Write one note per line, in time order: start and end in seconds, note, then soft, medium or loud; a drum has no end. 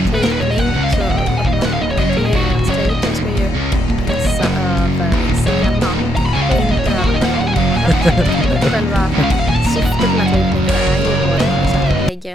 0.05 0.22 D#1 medium
0.05 0.21 D#2 medium
0.05 0.21 A#2 medium
0.05 kick medium
0.15 0.23 B4 medium
0.23 0.40 D#1 medium
0.23 0.41 D#2 medium
0.23 0.41 A#2 loud
0.23 0.42 D#3 loud
0.23 0.31 A#4 medium
0.23 snare loud
0.23 crash medium
0.31 0.40 B4 medium
0.40 0.57 D#1 medium
0.40 0.56 D#2 medium
0.40 0.56 A#2 medium
0.40 0.49 C#5 medium
0.51 0.59 D#5 medium
0.58 0.75 D#1 medium
0.58 0.73 D#2 medium
0.58 0.73 A#2 medium
0.58 0.84 F#5 loud
0.58 kick medium
0.58 crash medium
0.74 0.92 C#2 medium
0.74 0.94 C#3 medium
0.74 0.92 G#3 loud
0.78 0.94 G#3 loud
0.78 0.94 C#4 loud
0.84 0.93 F5 medium
0.91 1.10 D#1 medium
0.91 1.06 D#2 medium
0.91 1.07 A#2 medium
0.91 1.01 D#5 medium
0.91 kick loud
0.91 crash medium
0.95 1.09 D#2 medium
0.95 1.09 A#2 medium
1.01 1.10 F5 medium
1.10 1.27 D#1 medium
1.10 1.26 D#2 medium
1.10 1.26 A#2 medium
1.10 1.18 F#5 medium
1.10 kick medium
1.18 1.27 G5 loud
1.18 kick medium
1.26 1.44 D#1 medium
1.26 1.36 F#5 medium
1.26 kick medium
1.26 crash medium
1.31 1.44 D#2 medium
1.31 1.44 A#2 medium
1.38 1.46 G#5 loud
1.45 1.62 D#1 medium
1.45 1.61 D#2 medium
1.45 1.61 A#2 medium
1.45 1.53 F5 medium
1.45 kick medium
1.53 1.64 D#5 medium
1.61 1.80 D#1 medium
1.61 1.80 D#2 loud
1.61 1.73 F#5 loud
1.61 snare loud
1.61 crash medium
1.65 1.81 A#2 loud
1.65 1.82 D#3 loud
1.73 1.81 F5 medium
1.81 1.97 D#1 medium
1.81 1.95 D#2 medium
1.81 1.96 A#2 medium
1.81 1.90 D#5 loud
1.91 1.99 C#5 medium
1.97 2.14 F#1 medium
1.97 2.16 F#2 medium
1.97 2.16 C#3 loud
1.97 2.16 F#3 loud
1.97 2.09 D#5 loud
1.97 kick medium
1.97 crash medium
2.09 2.17 C#5 medium
2.17 2.33 D#1 medium
2.17 2.31 D#2 medium
2.17 2.31 A#2 medium
2.17 2.25 A#4 loud
2.26 2.34 G#4 medium
2.33 2.50 D#1 loud
2.33 2.51 D#2 loud
2.33 2.51 A#2 loud
2.33 2.52 D#3 loud
2.33 2.67 F#4 medium
2.33 kick loud
2.33 crash medium
2.50 2.67 D#1 medium
2.50 2.65 D#2 medium
2.50 2.66 A#2 medium
2.50 kick medium
2.59 kick medium
2.68 2.84 F#1 loud
2.68 2.85 F#2 medium
2.68 2.86 C#3 loud
2.68 2.86 F#3 medium
2.68 2.89 C#5 medium
2.68 kick medium
2.68 crash medium
2.85 3.02 D#1 medium
2.85 3.00 D#2 medium
2.85 3.01 A#2 medium
2.85 3.05 D#5 loud
2.85 kick medium
3.02 3.20 D#1 loud
3.02 3.18 D#2 medium
3.02 3.19 A#2 loud
3.02 3.21 D#3 loud
3.02 snare loud
3.02 crash medium
3.20 3.37 D#1 medium
3.20 3.34 D#2 medium
3.20 3.35 A#2 medium
3.35 3.54 D#1 medium
3.35 3.51 D#2 medium
3.35 3.53 A#2 medium
3.35 kick medium
3.35 crash medium
3.39 3.53 D#2 medium
3.56 3.72 C#2 loud
3.56 3.73 C#3 medium
3.56 3.73 G#3 loud
3.56 3.74 C#4 loud
3.72 3.89 D#1 medium
3.72 3.87 D#2 medium
3.72 3.87 A#2 medium
3.72 kick loud
3.72 crash medium
3.90 4.07 D#1 medium
3.90 4.05 D#2 medium
3.90 4.05 A#2 medium
3.90 kick medium
3.99 kick medium
4.07 4.24 D#1 medium
4.07 4.22 D#2 medium
4.07 4.22 A#2 medium
4.07 4.26 C#5 medium
4.07 kick medium
4.07 crash medium
4.24 4.42 D#1 medium
4.24 4.39 D#2 medium
4.24 4.39 A#2 medium
4.24 4.44 D#5 loud
4.24 kick medium
4.41 5.09 F#1 loud
4.41 5.11 F#2 loud
4.41 5.12 C#3 loud
4.41 5.12 F#3 loud
4.41 snare loud
4.41 crash medium
4.77 kick medium
4.77 crash medium
5.12 5.29 D#1 loud
5.12 5.28 D#2 loud
5.12 5.28 A#2 loud
5.12 5.30 D#3 loud
5.12 kick loud
5.12 crash medium
5.29 5.47 D#1 medium
5.29 5.44 D#2 medium
5.29 5.44 A#2 medium
5.29 kick loud
5.38 kick medium
5.47 5.64 F#1 loud
5.47 5.65 F#2 medium
5.47 5.65 C#3 medium
5.47 5.66 F#3 loud
5.47 5.63 C#5 medium
5.47 kick medium
5.47 crash medium
5.63 5.81 D#1 medium
5.63 5.79 D#2 medium
5.63 5.79 A#2 medium
5.63 5.74 D#5 loud
5.63 kick medium
5.81 5.99 D#1 loud
5.81 5.99 D#2 loud
5.81 5.99 A#2 loud
5.81 6.00 D#3 loud
5.81 snare loud
5.81 crash medium
6.00 6.16 D#1 medium
6.00 6.14 D#2 medium
6.00 6.14 A#2 medium
6.16 6.34 D#1 medium
6.16 6.32 D#2 medium
6.16 6.32 A#2 medium
6.16 6.25 A#5 loud
6.16 kick medium
6.16 crash medium
6.25 6.34 B5 loud
6.33 6.51 C#2 medium
6.33 6.52 C#3 medium
6.33 6.53 G#3 loud
6.33 6.53 C#4 loud
6.33 6.42 G#5 loud
6.42 6.51 F5 medium
6.51 6.68 D#1 medium
6.51 6.66 D#2 medium
6.51 6.67 A#2 medium
6.51 6.62 F#5 loud
6.51 kick loud
6.51 crash medium
6.62 6.70 F5 loud
6.69 6.86 D#1 medium
6.69 6.84 D#2 medium
6.69 6.84 A#2 medium
6.69 6.79 D#5 medium
6.69 kick medium
6.77 6.87 C#5 medium
6.77 kick medium
6.85 7.03 D#1 medium
6.85 7.02 D#2 medium
6.85 7.02 A#2 medium
6.85 6.97 D#5 loud
6.85 kick medium
6.85 crash medium
6.98 7.06 F#4 medium
7.04 7.21 D#1 medium
7.04 7.19 D#2 medium
7.04 7.20 A#2 medium
7.04 7.14 A#4 medium
7.04 kick loud
7.14 7.23 D#5 medium
7.21 7.39 D#1 medium
7.21 7.39 D#2 loud
7.21 7.39 A#2 medium
7.21 7.40 D#3 loud
7.21 7.32 F#5 loud
7.21 snare loud
7.21 crash medium
7.34 7.41 F5 loud
7.40 7.56 D#1 medium
7.40 7.54 D#2 medium
7.40 7.54 A#2 medium
7.40 7.46 F#5 loud
7.48 7.53 G#5 loud
7.54 7.73 F#1 loud
7.54 7.74 F#2 medium
7.54 7.74 C#3 loud
7.54 7.58 F#5 medium
7.54 kick medium
7.54 crash medium
7.58 7.75 F#3 loud
7.58 7.75 F5 loud
7.74 7.91 D#1 medium
7.74 7.88 D#2 medium
7.74 7.89 A#2 medium
7.74 7.84 G#5 loud
7.86 7.93 F5 medium
7.92 8.08 D#1 loud
7.92 8.09 D#2 loud
7.92 8.09 A#2 medium
7.92 8.10 D#3 loud
7.92 8.02 F#5 loud
7.92 kick loud
7.92 crash medium
8.02 8.12 G#5 loud
8.09 8.25 D#1 medium
8.09 8.24 D#2 medium
8.09 8.24 A#2 medium
8.09 8.19 F5 medium
8.09 kick medium
8.18 8.28 D5 medium
8.18 kick medium
8.25 8.43 F#1 loud
8.25 8.44 F#2 medium
8.25 8.45 C#3 medium
8.25 8.45 F#3 loud
8.25 8.34 D#5 loud
8.25 kick medium
8.25 crash medium
8.35 8.39 F5 loud
8.41 8.60 D#1 medium
8.41 8.58 A#2 medium
8.41 8.45 D#5 medium
8.41 kick medium
8.46 8.60 D#2 medium
8.46 8.60 A#2 medium
8.46 8.54 C#5 medium
8.56 8.63 F5 medium
8.61 8.78 D#1 loud
8.61 8.79 D#2 loud
8.61 8.79 A#2 loud
8.61 8.80 D#3 loud
8.61 8.73 F#5 loud
8.61 snare loud
8.61 crash medium
8.76 8.95 D#1 medium
8.76 8.92 D#2 medium
8.76 8.92 A#2 medium
8.82 8.94 D#2 medium
8.82 8.94 A#2 medium
8.96 9.12 D#1 medium
8.96 9.11 D#2 medium
8.96 9.11 A#2 medium
8.96 kick medium
8.96 crash medium
9.14 9.30 C#2 medium
9.14 9.31 C#3 medium
9.14 9.32 G#3 loud
9.14 9.32 C#4 loud
9.24 9.31 F5 medium
9.30 9.47 D#1 loud
9.30 9.46 D#2 medium
9.30 9.46 A#2 medium
9.30 9.39 F#5 loud
9.30 kick loud
9.30 crash medium
9.40 9.48 F5 medium
9.48 9.64 D#1 medium
9.48 9.63 D#2 medium
9.48 9.63 A#2 medium
9.48 9.56 G#5 loud
9.48 kick medium
9.56 9.65 A5 medium
9.56 kick medium
9.64 9.81 D#1 medium
9.64 9.80 D#2 medium
9.64 9.80 A#2 medium
9.64 9.75 A#5 loud
9.64 kick medium
9.64 crash medium
9.76 9.84 D#5 medium
9.82 9.99 D#1 medium
9.82 9.98 D#2 medium
9.82 9.98 A#2 medium
9.82 9.91 F#5 loud
9.82 kick medium
9.92 9.99 A#5 medium
9.99 10.66 F#1 loud
9.99 10.69 F#2 loud
9.99 10.69 C#3 medium
9.99 10.70 F#3 loud
9.99 10.09 B5 loud
9.99 snare medium
10.09 10.18 A#5 loud
10.18 10.26 G#5 loud
10.26 10.35 F#5 medium
10.34 10.47 F5 loud
10.34 kick medium
10.34 mid tom medium
10.52 floor tom loud
10.68 10.83 F#1 loud
10.68 10.87 F#2 loud
10.68 10.86 C#3 loud
10.68 10.87 F#3 loud
10.68 11.36 A#4 medium
10.68 11.41 C#5 loud
10.68 kick loud
10.68 crash loud
10.68 china medium
10.87 11.00 F#1 medium
10.87 10.95 F#2 medium
10.87 10.95 C#3 medium
10.87 kick medium
10.96 11.03 F#2 medium
10.96 11.04 C#3 medium
11.04 11.19 F#1 medium
11.04 11.20 F#2 medium
11.04 11.21 C#3 medium
11.04 china medium
11.23 11.36 F#1 medium
11.23 11.30 F#2 medium
11.23 11.30 C#3 loud
11.31 11.38 F#2 medium
11.31 11.39 C#3 medium
11.38 11.53 F#1 loud
11.38 11.47 F#2 medium
11.38 11.46 C#3 medium
11.38 11.88 C#5 loud
11.38 11.92 F5 loud
11.38 snare loud
11.38 china medium
11.42 12.09 F#3 medium
11.47 11.57 F#2 medium
11.47 11.57 C#3 medium
11.57 11.70 F#1 medium
11.57 11.66 F#2 medium
11.57 11.66 C#3 medium
11.65 11.75 F#2 medium
11.65 11.75 C#3 medium
11.65 kick medium
11.73 11.87 F#1 medium
11.73 11.91 F#2 medium
11.73 11.91 C#3 medium
11.73 kick medium
11.73 china medium
11.82 kick medium
11.88 12.04 F#1 medium
11.88 11.98 F#2 medium
11.88 11.98 C#3 loud
11.88 12.05 B4 loud
11.88 12.09 D#5 loud
11.88 kick loud
11.94 12.01 F#2 medium
11.94 12.01 C#3 medium
12.02 12.09 F#2 medium
12.02 12.09 C#3 medium